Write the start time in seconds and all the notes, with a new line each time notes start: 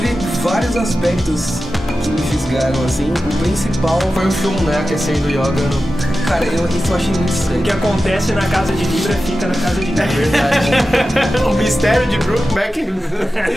Already playing: C3 F3 A3
0.03 A3 C4 D4 F4, kick, open hi-hat, shaker
0.20 open hi-hat, shaker
0.34 shaker
0.48 open hi-hat, shaker
0.61 kick, open hi-hat, shaker
0.76 claves
0.89 A#1, shaker
1.03 A#1, open hi-hat, high bongo, shaker
1.18 kick, open hi-hat, shaker
1.46 A#1, shaker
1.61 open hi-hat, shaker
1.73 F1 A3 C4 D4 F4, kick, clap, open hi-hat, shaker
1.88 high bongo, claves
2.04 shaker
2.18 D2, open hi-hat, shaker
2.29 C2 E3 G3 B3 D4 E4, kick, open hi-hat, shaker
2.46 open hi-hat, shaker
2.60 shaker
2.74 open hi-hat, shaker
2.88 kick, open hi-hat, shaker
3.16 E2, clap, shaker
3.30 C2, open hi-hat, high bongo, shaker
3.44 kick, open hi-hat, shaker
3.74 shaker
3.88 open hi-hat, shaker
4.00 G3 B3 D4 E4, kick, clap, open hi-hat, shaker
4.16 high bongo
4.31 shaker
4.44 open hi-hat, shaker
4.56 G3 B3 D4 E4, kick, open hi-hat, shaker
4.72 open hi-hat, shaker
4.87 shaker
5.01 open hi-hat, shaker
5.14 kick, open hi-hat, shaker
5.30 claves
5.43 E2, shaker
5.57 C2, open hi-hat, high bongo, shaker
5.71 kick, open hi-hat, shaker
5.99 C2, shaker
6.14 open hi-hat, shaker
6.27 G3 A3 C4 E4, kick, clap, open hi-hat, shaker
6.42 high bongo, claves
6.56 F2 F3 A3 E4, shaker
6.71 open hi-hat, shaker
6.83 F1 G3 A3 C4 E4, kick, open hi-hat, shaker
6.99 open hi-hat, shaker
7.14 shaker
7.28 open hi-hat, shaker
7.41 kick, open hi-hat, shaker
7.69 A1, clap, shaker
7.83 F1, open hi-hat, high bongo, shaker
7.98 kick, open hi-hat, shaker
8.27 shaker
8.41 open hi-hat, shaker
8.53 G3 A3 C4 E4, kick, clap, open hi-hat, shaker
8.69 high bongo
8.84 shaker
8.97 open hi-hat, shaker
9.08 A3 C4 D4 F4, kick, open hi-hat, shaker
9.26 open hi-hat, shaker
9.40 shaker
9.54 open hi-hat, shaker
9.67 kick, open hi-hat, shaker
9.82 open hi-hat, claves
9.95 A#1, shaker
10.10 A#1, open hi-hat, high bongo, shaker
10.24 kick, open hi-hat, shaker
10.39 open hi-hat, shaker
10.52 A#1, shaker
10.67 open hi-hat, claves, shaker
10.80 D2 A3 C4 D4 F4, kick, clap, open hi-hat, shaker
10.95 open hi-hat, high bongo, claves, shaker
11.08 D2, shaker
11.23 D2, open hi-hat, shaker
11.36 C2 B2 D3 E3 G3 D4 E4 C5, kick, open hi-hat, shaker
11.51 open hi-hat, shaker
11.66 shaker
11.80 open hi-hat, shaker
11.94 B4, kick, open hi-hat, shaker
12.22 E2, clap, shaker
12.36 C2, open hi-hat, high bongo, shaker
12.50 A4, kick, open hi-hat, shaker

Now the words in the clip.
teve vários aspectos que me fisgaram assim. O principal, Foi o Shun, né? Aquecendo o Yoga no. cara, eu, isso eu achei muito estranho. O que acontece na casa de Libra fica na casa de Libra. Verdade. o mistério de Brookback.